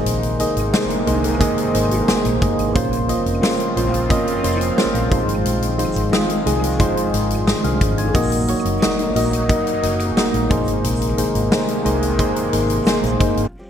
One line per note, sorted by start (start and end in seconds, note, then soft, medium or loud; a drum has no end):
0.00 2.73 C3 medium
0.00 2.73 D#3 medium
0.00 2.73 G#3 medium
0.00 0.26 A#3 medium
0.00 5.08 A#3 medium
0.00 0.26 D#4 medium
0.00 2.72 D#4 medium
0.00 0.26 G#4 medium
0.00 0.27 C5 medium
0.06 0.44 A#1 medium
0.06 closed hi-hat medium
0.23 closed hi-hat soft
0.39 0.66 A#3 medium
0.39 0.67 D#4 medium
0.39 0.67 G#4 medium
0.39 0.67 D#5 medium
0.39 closed hi-hat medium
0.56 0.69 G#1 medium
0.56 closed hi-hat soft
0.73 1.00 A#3 medium
0.73 1.00 D#4 medium
0.73 1.00 G#4 medium
0.73 1.01 C5 medium
0.73 snare loud
0.90 closed hi-hat soft
1.06 1.45 C2 medium
1.06 1.34 A#3 medium
1.06 1.34 D#4 medium
1.06 1.34 G#4 medium
1.06 1.34 C5 medium
1.06 closed hi-hat medium
1.24 closed hi-hat soft
1.40 1.67 A#3 medium
1.40 1.67 D#4 medium
1.40 1.68 G#4 medium
1.40 1.68 D#5 loud
1.40 kick medium
1.40 closed hi-hat medium
1.58 closed hi-hat soft
1.73 2.00 G#1 medium
1.73 2.01 A#3 medium
1.73 2.01 D#4 medium
1.73 2.01 G#4 medium
1.73 2.01 C5 medium
1.73 closed hi-hat medium
1.91 closed hi-hat soft
2.07 2.35 A#3 medium
2.07 2.35 D#4 medium
2.07 2.35 G#4 medium
2.07 2.35 C5 medium
2.07 snare loud
2.25 2.38 A#1 medium
2.25 closed hi-hat soft
2.41 2.55 F#1 medium
2.41 2.68 A#3 medium
2.41 2.69 D#4 medium
2.41 2.69 G#4 medium
2.41 2.69 D#5 medium
2.41 kick medium
2.41 closed hi-hat medium
2.59 2.71 G#1 medium
2.59 closed hi-hat soft
2.75 3.14 A#1 medium
2.75 5.09 C#3 medium
2.75 8.11 F3 medium
2.75 3.02 A#3 medium
2.75 8.11 C4 medium
2.75 3.02 C#4 medium
2.75 3.02 F4 medium
2.75 8.11 F4 medium
2.75 3.03 C5 loud
2.75 kick loud
2.75 closed hi-hat medium
2.93 closed hi-hat soft
3.08 3.36 A#3 medium
3.08 3.36 C#4 medium
3.08 3.36 F4 medium
3.08 3.36 D#5 medium
3.08 closed hi-hat medium
3.26 3.39 F1 medium
3.26 closed hi-hat soft
3.42 3.69 A#3 medium
3.42 3.70 C#4 medium
3.42 3.70 F4 medium
3.42 3.70 C5 medium
3.42 snare loud
3.60 closed hi-hat soft
3.76 4.14 A#1 medium
3.76 4.03 A#3 medium
3.76 4.03 C#4 medium
3.76 4.04 F4 medium
3.76 4.04 C5 medium
3.76 closed hi-hat medium
3.94 closed hi-hat soft
4.09 4.37 A#3 loud
4.09 4.37 C#4 medium
4.09 4.37 F4 medium
4.09 4.37 D#5 loud
4.09 kick medium
4.09 closed hi-hat medium
4.27 closed hi-hat soft
4.43 4.69 F1 medium
4.43 4.71 A#3 medium
4.43 4.71 C#4 medium
4.43 4.71 F4 medium
4.43 4.71 C5 medium
4.43 closed hi-hat medium
4.61 closed hi-hat soft
4.77 5.04 A#3 medium
4.77 5.04 C#4 medium
4.77 5.05 F4 medium
4.77 5.05 C5 medium
4.77 snare medium
4.94 5.07 A#1 medium
4.94 closed hi-hat soft
5.10 5.24 A#1 medium
5.10 8.12 D#3 medium
5.10 5.65 G#3 medium
5.10 8.12 G#3 medium
5.10 5.65 D#4 medium
5.10 5.65 F4 medium
5.10 5.66 C5 medium
5.10 kick loud
5.10 closed hi-hat medium
5.28 5.41 G#1 medium
5.28 closed hi-hat soft
5.45 5.83 A#1 medium
5.45 closed hi-hat medium
5.62 closed hi-hat soft
5.78 6.05 G#3 medium
5.78 6.06 D#4 medium
5.78 6.06 F4 medium
5.78 6.06 C5 medium
5.78 closed hi-hat medium
5.96 6.08 G#1 medium
5.96 closed hi-hat soft
6.12 6.39 G#3 medium
6.12 6.39 D#4 medium
6.12 6.39 F4 medium
6.12 6.40 D#5 medium
6.12 snare loud
6.30 closed hi-hat soft
6.46 6.84 C2 medium
6.46 6.73 G#3 medium
6.46 6.73 D#4 medium
6.46 6.73 F4 medium
6.46 6.73 G#4 medium
6.46 closed hi-hat medium
6.64 closed hi-hat medium
6.79 7.07 G#3 medium
6.79 7.07 D#4 medium
6.79 7.07 F4 medium
6.79 7.07 C5 loud
6.79 kick medium
6.79 closed hi-hat medium
6.97 closed hi-hat soft
7.14 7.52 G#1 medium
7.14 closed hi-hat medium
7.30 closed hi-hat soft
7.47 7.63 D#5 medium
7.47 snare medium
7.64 7.77 C2 medium
7.64 7.97 G#4 medium
7.64 7.96 F5 medium
7.64 closed hi-hat soft
7.81 8.06 G#1 medium
7.81 kick medium
7.81 closed hi-hat medium
7.98 8.30 C5 soft
7.98 8.30 G#5 medium
7.98 closed hi-hat soft
8.14 8.53 A#1 loud
8.14 10.48 F#3 medium
8.14 8.41 A#3 loud
8.14 13.48 A#3 medium
8.14 8.42 D#4 medium
8.14 13.48 D#4 medium
8.14 8.42 F#4 medium
8.14 8.42 D#5 loud
8.14 kick loud
8.14 closed hi-hat medium
8.32 closed hi-hat medium
8.48 8.75 A#3 medium
8.48 8.75 D#4 medium
8.48 8.76 F#4 medium
8.48 8.76 C#5 medium
8.48 closed hi-hat medium
8.65 8.78 F#1 medium
8.65 closed hi-hat soft
8.82 9.09 A#3 medium
8.82 9.09 D#4 medium
8.82 9.09 F#4 medium
8.82 9.09 D#5 medium
8.82 snare loud
8.99 closed hi-hat soft
9.15 9.54 A#1 medium
9.15 9.43 A#3 medium
9.15 9.43 D#4 medium
9.15 9.43 F#4 medium
9.15 9.43 D#5 medium
9.15 closed hi-hat medium
9.33 closed hi-hat soft
9.49 9.76 A#3 loud
9.49 9.76 D#4 medium
9.49 9.77 F#4 medium
9.49 9.77 D#5 loud
9.49 kick medium
9.49 closed hi-hat medium
9.67 closed hi-hat soft
9.82 10.09 F#1 medium
9.82 10.10 A#3 medium
9.82 10.10 D#4 medium
9.82 10.10 F#4 medium
9.82 10.11 D#5 medium
9.82 closed hi-hat medium
10.00 closed hi-hat soft
10.16 10.44 A#3 medium
10.16 10.44 D#4 medium
10.16 10.44 F#4 medium
10.16 10.44 D#5 medium
10.16 snare loud
10.34 10.47 A#1 medium
10.34 closed hi-hat soft
10.50 10.63 A#1 medium
10.50 13.48 C3 medium
10.50 13.48 D#3 medium
10.50 13.48 G#3 medium
10.50 11.04 A#3 medium
10.50 11.05 D#4 medium
10.50 11.05 G#4 medium
10.50 11.05 C5 medium
10.50 kick medium
10.50 closed hi-hat medium
10.68 10.80 G#1 medium
10.68 closed hi-hat soft
10.84 11.22 A#1 medium
10.84 closed hi-hat medium
11.02 closed hi-hat soft
11.17 11.45 A#3 medium
11.17 11.45 D#4 medium
11.17 11.45 G#4 medium
11.17 11.45 C5 medium
11.17 closed hi-hat medium
11.35 11.48 G#1 medium
11.35 closed hi-hat soft
11.51 11.79 A#3 medium
11.51 11.79 D#4 medium
11.51 11.79 G#4 medium
11.51 11.79 C5 medium
11.51 snare loud
11.68 closed hi-hat soft
11.85 12.23 C2 medium
11.85 12.12 A#3 medium
11.85 12.12 D#4 medium
11.85 12.12 G#4 medium
11.85 12.13 C5 medium
11.85 closed hi-hat medium
12.03 closed hi-hat soft
12.19 12.46 A#3 medium
12.19 12.46 D#4 medium
12.19 12.46 G#4 medium
12.19 12.47 C5 loud
12.19 kick medium
12.19 closed hi-hat medium
12.36 closed hi-hat medium
12.52 12.78 G#1 medium
12.52 12.80 A#3 medium
12.52 12.80 D#4 medium
12.52 12.80 G#4 medium
12.52 12.80 C5 medium
12.52 closed hi-hat medium
12.70 closed hi-hat soft
12.86 13.13 A#3 medium
12.86 13.14 D#4 medium
12.86 13.14 G#4 medium
12.86 13.14 C5 medium
12.86 snare loud
13.03 13.16 A#1 medium
13.03 closed hi-hat soft
13.20 13.33 F#1 medium
13.20 13.47 A#3 medium
13.20 13.47 D#4 medium
13.20 13.47 G#4 medium
13.20 13.48 C5 medium
13.20 kick medium
13.20 closed hi-hat medium
13.37 13.48 G#1 medium
13.37 closed hi-hat soft